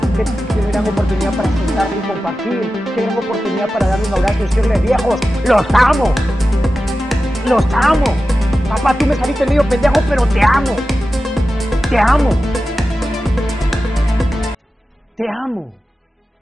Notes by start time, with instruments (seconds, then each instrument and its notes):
Already playing: string section A2 E3 C4, riser
0.03 synth pluck G3, string section A3, kick, closed hi-hat, mid tom, maracas
0.14 synth pluck G3, closed hi-hat, maracas
0.26 synth pluck G3, closed hi-hat, mid tom, maracas
0.38 synth pluck C4, closed hi-hat, maracas
0.50 synth pluck E4, kick, closed hi-hat, mid tom, maracas
0.62 synth pluck G3, closed hi-hat, maracas
0.73 synth pluck A3, closed hi-hat, mid tom, maracas
0.85 synth pluck G3, closed hi-hat, maracas
0.97 synth pluck C4, kick, closed hi-hat, mid tom, maracas
1.09 synth pluck G3, closed hi-hat, maracas
1.21 synth pluck G4, closed hi-hat, mid tom, maracas
1.33 synth pluck C4, closed hi-hat, maracas
1.44 synth pluck E4, kick, closed hi-hat, mid tom, maracas
1.56 synth pluck C4, maracas
1.68 synth pluck A3, closed hi-hat, mid tom, maracas
1.80 synth pluck A4, closed hi-hat, maracas
1.92 synth pluck G3
2.03 synth pluck G3
2.15 synth pluck G3
2.27 synth pluck C4
2.39 synth pluck E4
2.51 synth pluck G3
2.62 synth pluck A3
2.74 synth pluck G3
2.86 synth pluck C4, swell
2.98 synth pluck G3
3.10 synth pluck G4
3.22 synth pluck C4
3.33 synth pluck E4
3.45 synth pluck C4
3.57 synth pluck A3
3.69 synth pluck A4
3.81 analog synth bass A1, string section G3 A3 C4, synth pluck G3, kick, cross-stick, closed hi-hat, crash, maracas
3.92 synth pluck G3, closed hi-hat, maracas
4.04 synth pluck G3, closed hi-hat, maracas
4.16 analog synth bass G1, synth pluck C4, cross-stick, closed hi-hat, maracas
4.28 synth pluck E4, finger snap, kick, closed hi-hat, maracas
4.40 synth pluck G3, maracas
4.51 analog synth bass A1, synth pluck A3, closed hi-hat, maracas
4.63 synth pluck G3, cross-stick, closed hi-hat, maracas
4.75 synth pluck C4, kick, closed hi-hat, maracas
4.87 analog synth bass A1, synth pluck G3, closed hi-hat, maracas
4.99 synth pluck G4, cross-stick, closed hi-hat, maracas
5.11 synth pluck C4, closed hi-hat, maracas
5.22 analog synth bass A1, synth pluck E4, finger snap, kick, closed hi-hat, maracas
5.34 synth pluck C4, closed hi-hat, maracas
5.46 synth pluck A3, cross-stick, closed hi-hat, maracas
5.58 synth pluck A4, closed hi-hat, maracas
5.70 analog synth bass A1, synth pluck G3, kick, closed hi-hat, maracas
5.81 synth pluck G3, cross-stick, closed hi-hat, maracas
5.93 synth pluck G3, closed hi-hat, maracas
6.05 analog synth bass G1, synth pluck C4, closed hi-hat, maracas
6.17 synth pluck E4, finger snap, kick, closed hi-hat, maracas
6.29 synth pluck G3, cross-stick, maracas
6.40 analog synth bass A1, synth pluck A3, closed hi-hat, maracas
6.52 synth pluck G3, closed hi-hat, maracas
6.64 synth pluck C4, kick, cross-stick, closed hi-hat, maracas
6.76 analog synth bass A1, synth pluck G3, finger snap, closed hi-hat, maracas
6.87 synth pluck G4, closed hi-hat, maracas
7.00 synth pluck C4, closed hi-hat, maracas
7.11 analog synth bass A1, synth pluck E4, finger snap, kick, cross-stick, closed hi-hat, maracas
7.23 synth pluck C4, closed hi-hat, maracas
7.35 synth pluck A3, closed hi-hat, maracas
7.47 synth pluck A4, cross-stick, closed hi-hat, maracas
7.59 analog synth bass A1, synth pluck G3, kick, closed hi-hat, maracas
7.70 synth pluck G3, closed hi-hat, maracas
7.82 synth pluck G3, closed hi-hat, maracas
7.94 analog synth bass G1, synth pluck C4, cross-stick, closed hi-hat, maracas
8.06 synth pluck E4, finger snap, kick, closed hi-hat, maracas
8.17 synth pluck G3, maracas
8.29 analog synth bass A1, synth pluck A3, cross-stick, closed hi-hat, maracas
8.41 synth pluck G3, closed hi-hat, maracas
8.53 synth pluck C4, kick, closed hi-hat, maracas
8.65 analog synth bass A1, synth pluck G3, closed hi-hat, maracas
8.77 synth pluck G4, cross-stick, closed hi-hat, maracas
8.89 synth pluck C4, closed hi-hat, maracas
9.00 analog synth bass A1, synth pluck E4, finger snap, kick, closed hi-hat, maracas
9.12 synth pluck C4, cross-stick, closed hi-hat, maracas
9.24 synth pluck A3, closed hi-hat, maracas
9.36 synth pluck A4, closed hi-hat, maracas
9.47 analog synth bass A1, synth pluck G3, kick, closed hi-hat, maracas
9.59 synth pluck G3, cross-stick, closed hi-hat, maracas
9.71 synth pluck G3, closed hi-hat, maracas
9.83 analog synth bass G1, synth pluck C4, closed hi-hat, maracas
9.95 synth pluck E4, finger snap, kick, cross-stick, closed hi-hat, maracas
10.07 synth pluck G3, maracas
10.18 analog synth bass A1, synth pluck A3, closed hi-hat, maracas
10.30 synth pluck G3, closed hi-hat, maracas
10.42 synth pluck C4, kick, cross-stick, closed hi-hat, maracas
10.54 analog synth bass A1, synth pluck G3, finger snap, closed hi-hat, maracas
10.66 synth pluck E4, closed hi-hat, maracas
10.77 synth pluck C4, cross-stick, closed hi-hat, maracas
10.89 analog synth bass A1, synth pluck C4, finger snap, kick, closed hi-hat, maracas
11.01 synth pluck G3, closed hi-hat, maracas
11.13 synth pluck C4, closed hi-hat, maracas
11.25 synth pluck C5, cross-stick, closed hi-hat, maracas
11.36 analog synth bass A1, string section D3 E4 F4, synth pluck A3, kick, cross-stick, closed hi-hat, maracas
11.48 synth pluck A3, closed hi-hat, maracas
11.60 synth pluck A3, closed hi-hat, maracas
11.72 analog synth bass G1, synth pluck E4, cross-stick, closed hi-hat, maracas
11.84 synth pluck F4, finger snap, kick, closed hi-hat, maracas
11.96 synth pluck A3, maracas
12.07 analog synth bass A1, synth pluck D4, closed hi-hat, maracas
12.19 synth pluck A3, cross-stick, closed hi-hat, maracas
12.31 synth pluck E4, kick, closed hi-hat, maracas
12.43 analog synth bass A1, synth pluck A3, closed hi-hat, maracas
12.55 synth pluck A4, cross-stick, closed hi-hat, maracas
12.66 synth pluck E4, closed hi-hat, maracas
12.78 analog synth bass A1, synth pluck F4, finger snap, kick, closed hi-hat, maracas
12.90 synth pluck E4, closed hi-hat, maracas
13.02 synth pluck D4, cross-stick, closed hi-hat, maracas
13.14 synth pluck D5, closed hi-hat, maracas
13.26 analog synth bass A1, synth pluck A3, kick, closed hi-hat, maracas
13.37 synth pluck A3, cross-stick, closed hi-hat, maracas
13.49 synth pluck A3, closed hi-hat, maracas
13.60 analog synth bass G1, synth pluck E4, closed hi-hat, maracas
13.73 synth pluck F4, finger snap, kick, closed hi-hat, maracas
13.85 synth pluck A3, cross-stick, maracas
13.96 analog synth bass A1, synth pluck D4, closed hi-hat, maracas
14.07 synth pluck A3, closed hi-hat, maracas
14.20 synth pluck E4, kick, cross-stick, closed hi-hat, maracas
14.31 analog synth bass A1, synth pluck A3, finger snap, closed hi-hat, maracas
14.43 synth pluck A4, closed hi-hat, maracas